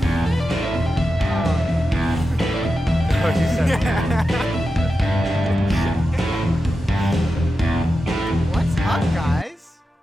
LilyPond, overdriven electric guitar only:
\new Staff \with { instrumentName = "Overdriven electric guitar" } { \clef bass \time 4/4 \key e \minor \tempo 4 = 127 e,8 e,8 a,8 e,8 e,8 g,8 e,8 e,8 | e,8 e,8 a,8 e,8 e,8 g,8 e,8 e,8 | e,8 e,8 a,8 e,8 e,8 g,8 g,4 | e,8 e,8 a,8 e,8 e,8 g,8 e,8 e,8 |
e,8 e,8 a,8 e,8 e,8 g,8 e,8 e,8 | }